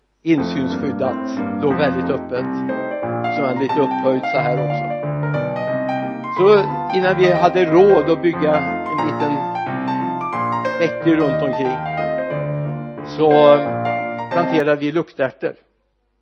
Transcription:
0.38 0.64 F2 medium
0.38 0.66 A3 medium
0.70 0.97 G2 medium
0.70 0.98 A#3 medium
1.04 1.31 A2 soft
1.04 1.31 C4 medium
1.37 1.64 G2 medium
1.37 1.65 A#3 medium
1.70 1.99 F2 medium
1.70 1.99 F3 medium
2.03 2.22 A3 soft
2.03 2.22 D#4 soft
2.03 2.22 G4 soft
2.36 2.65 C2 medium
2.36 2.65 C3 medium
2.69 2.88 A3 soft
2.69 2.88 D#4 soft
2.69 2.89 G4 soft
2.69 2.91 C5 medium
2.91 3.24 D5 medium
3.02 3.31 A#1 medium
3.02 3.31 A#2 medium
3.24 3.58 F5 medium
3.36 3.54 A#3 soft
3.36 3.55 D4 soft
3.36 3.55 F4 soft
3.56 3.69 A#5 medium
3.69 3.98 C2 medium
3.69 3.98 C3 medium
3.69 3.91 A5 medium
3.91 4.24 G5 medium
4.03 4.21 A3 soft
4.03 4.21 D#4 soft
4.23 4.57 F5 medium
4.35 4.64 D2 medium
4.35 4.64 D3 medium
4.57 4.69 D5 medium
4.70 4.88 A#3 soft
4.70 4.89 D4 soft
4.70 4.89 F4 soft
4.70 4.91 F5 medium
4.90 5.23 D5 medium
5.03 5.31 D2 medium
5.03 5.31 D3 medium
5.23 5.35 A#4 medium
5.34 5.61 B1 medium
5.34 5.62 B2 medium
5.34 5.56 D5 medium
5.56 5.89 D#5 medium
5.67 5.96 C2 medium
5.67 5.96 C3 medium
5.89 6.22 G5 medium
6.03 6.21 A#3 soft
6.03 6.21 D#4 soft
6.03 6.21 G4 soft
6.24 6.35 C6 medium
6.36 6.64 D2 medium
6.36 6.64 D3 medium
6.36 6.57 B5 medium
6.57 6.89 A5 medium
6.69 6.87 B3 soft
6.69 6.88 F4 soft
6.90 7.22 G5 medium
7.01 7.30 D#2 medium
7.01 7.29 D#3 medium
7.23 7.35 D#5 medium
7.35 7.54 C4 soft
7.35 7.53 D#4 soft
7.35 7.53 G4 medium
7.35 7.56 G5 medium
7.56 7.89 D#5 medium
7.67 7.96 D#2 medium
7.67 7.96 D#3 medium
7.89 8.01 C5 medium
8.01 8.19 C4 soft
8.01 8.20 D#4 soft
8.01 8.20 G4 medium
8.33 8.61 F2 medium
8.33 8.62 F3 medium
8.54 8.87 F5 medium
8.66 8.85 A3 soft
8.66 8.85 D#4 soft
8.66 8.86 F4 medium
8.86 8.99 C6 medium
8.98 9.27 A#1 medium
8.98 9.27 A#2 medium
8.98 9.20 A#5 loud
9.20 9.54 A5 medium
9.34 9.52 F3 soft
9.34 9.52 D4 soft
9.34 9.53 F4 soft
9.55 9.67 G5 medium
9.66 9.94 C2 medium
9.66 9.94 C3 medium
9.88 10.21 A5 medium
10.00 10.18 F3 soft
10.00 10.18 D#4 soft
10.00 10.19 F4 medium
10.21 10.33 D6 medium
10.33 10.61 A#1 medium
10.33 10.61 A#2 medium
10.33 10.54 C6 medium
10.52 10.65 A#5 medium
10.65 10.84 A#3 soft
10.65 10.84 D4 soft
10.65 10.84 F4 medium
10.65 10.86 C5 loud
10.86 11.19 D5 medium
11.00 11.28 D#2 medium
11.00 11.28 D#3 medium
11.20 11.53 D#5 medium
11.32 11.50 A#3 soft
11.32 11.51 D#4 soft
11.32 11.51 G4 soft
11.53 11.65 A5 medium
11.65 11.93 D#2 soft
11.65 11.93 D#3 medium
11.65 11.86 G5 medium
11.86 11.98 F5 medium
11.97 12.16 A3 soft
11.97 12.17 C4 soft
11.97 12.17 F4 soft
11.97 12.19 D#5 medium
12.18 12.31 C5 medium
12.30 12.59 D2 medium
12.30 12.59 D3 medium
12.30 13.51 D5 medium
12.65 12.83 A#3 soft
12.65 12.83 D4 soft
12.65 12.84 F4 soft
12.97 13.26 D2 medium
12.97 13.26 D3 medium
13.31 13.50 A#3 soft
13.31 13.50 D4 soft
13.31 13.51 F4 medium
13.31 13.52 C5 medium
13.52 13.84 F4 soft
13.52 13.84 A#4 soft
13.52 13.85 D5 medium
13.65 13.93 A#1 medium
13.65 13.93 A#2 medium
13.85 14.17 A#4 medium
13.85 14.17 D5 medium
13.85 14.19 F5 medium
13.98 14.16 A#3 soft
13.98 14.17 D4 soft
13.98 14.17 F4 soft
14.18 14.31 A#5 medium
14.31 14.59 C2 medium
14.31 14.59 C3 medium
14.31 14.51 C5 medium
14.31 14.51 D#5 medium
14.31 14.52 A5 medium
14.50 14.60 G5 medium

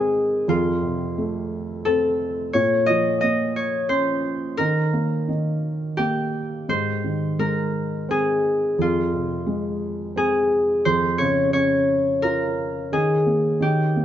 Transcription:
0.00 0.45 G#2 medium
0.00 0.51 D#3 soft
0.00 0.44 G#3 medium
0.00 0.46 C4 medium
0.00 1.91 G#4 medium
0.00 1.21 A#4 medium
0.00 0.37 C5 loud
0.48 2.50 F2 medium
0.48 3.01 F4 medium
0.82 2.16 C3 soft
1.18 2.51 A3 medium
1.85 2.53 C4 medium
1.85 4.05 A4 medium
2.53 4.54 A#2 medium
2.53 3.56 C#5 medium
2.86 4.21 F3 soft
2.86 3.20 D#5 medium
3.21 4.55 A#3 soft
3.21 4.99 D#5 medium
3.56 3.95 C#5 medium
3.89 4.56 C#4 medium
3.89 5.87 C5 medium
4.57 5.27 D#3 medium
4.57 6.70 A#4 medium
4.93 5.98 A#3 soft
5.29 6.65 D#3 soft
5.97 6.67 A#3 medium
5.97 8.17 G4 medium
6.69 8.75 G#2 medium
6.69 8.67 C5 medium
7.04 8.40 D#3 soft
7.39 8.75 G#3 soft
7.39 9.51 A#4 medium
8.09 8.77 C4 medium
8.09 10.17 G#4 medium
8.79 10.81 F2 medium
8.79 11.34 F4 medium
9.13 10.47 C3 soft
9.47 10.81 G#3 medium
10.16 10.83 C4 medium
10.16 12.45 G#4 medium
10.85 12.88 F2 medium
10.85 11.24 C5 medium
11.18 12.54 C#3 medium
11.18 11.53 C#5 loud
11.53 12.88 C#4 medium
11.53 13.44 C#5 medium
12.22 12.90 F4 medium
12.22 14.04 A#4 medium
12.92 13.59 D#3 medium
12.92 13.68 G#4 medium
13.26 13.60 A#3 soft
13.60 14.04 D#3 medium
13.60 14.04 G4 medium
13.96 14.04 A#3 medium

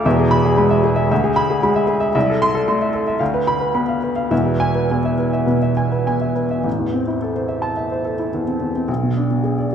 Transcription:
0.05 1.07 E1 medium
0.05 1.08 E2 medium
0.05 0.26 E5 medium
0.20 0.39 G#4 medium
0.31 0.52 B5 medium
0.45 0.65 G#4 medium
0.57 0.79 G#3 medium
0.57 0.79 B5 medium
0.71 0.92 E5 medium
0.84 1.05 G#4 medium
0.96 1.10 E5 medium
1.11 2.12 D2 medium
1.11 1.32 E5 medium
1.24 1.45 G#4 medium
1.36 1.57 B5 medium
1.50 1.71 G#4 medium
1.63 1.84 G#3 medium
1.63 1.84 B5 medium
1.76 1.97 E5 medium
1.87 2.09 G#4 medium
2.00 2.13 E5 medium
2.15 3.17 C2 medium
2.15 2.36 E5 medium
2.30 2.50 A4 medium
2.42 2.63 C6 medium
2.55 2.76 A4 medium
2.68 2.89 A3 medium
2.68 2.89 C6 medium
2.82 3.02 E5 medium
2.94 3.15 A4 medium
3.07 3.20 E5 medium
3.19 4.28 D2 medium
3.19 3.41 F5 medium
3.34 3.55 B4 medium
3.47 3.69 B5 medium
3.61 3.82 B4 medium
3.75 3.97 B3 medium
3.75 3.97 B5 medium
3.88 4.11 F5 medium
4.03 4.26 B4 medium
4.16 4.31 F5 medium
4.30 5.45 E1 medium
4.30 5.45 E2 medium
4.30 4.55 E5 medium
4.46 4.70 B4 medium
4.60 4.84 G#5 medium
4.75 4.99 B4 medium
4.91 5.14 B3 medium
4.91 5.14 G#5 medium
5.05 5.28 E5 medium
5.18 5.42 B4 medium
5.33 5.57 E5 medium
5.46 5.72 B2 medium
5.46 5.71 B4 medium
5.62 5.87 E5 medium
5.77 6.01 G#5 medium
5.92 6.16 B4 medium
6.07 6.31 B3 medium
6.07 6.31 G#5 medium
6.21 6.45 E5 soft
6.35 6.59 B4 soft
6.51 6.65 E5 soft
6.64 8.84 A1 medium
6.79 7.02 E2 soft
6.93 7.16 C4 soft
7.08 7.30 E4 soft
7.22 7.44 A4 soft
7.36 7.58 C5 soft
7.48 7.71 E5 soft
7.62 7.85 A5 medium
7.77 7.99 E5 soft
7.91 8.14 C5 soft
8.05 8.27 A4 soft
8.19 8.42 E4 soft
8.34 8.56 E2 soft
8.47 8.69 C4 soft
8.61 8.83 E2 soft
8.75 8.89 C4 soft
8.88 9.74 B1 medium
9.03 9.25 B2 soft
9.17 9.39 D4 soft
9.30 9.53 B2 soft
9.43 9.66 G#4 soft
9.58 9.74 D5 soft

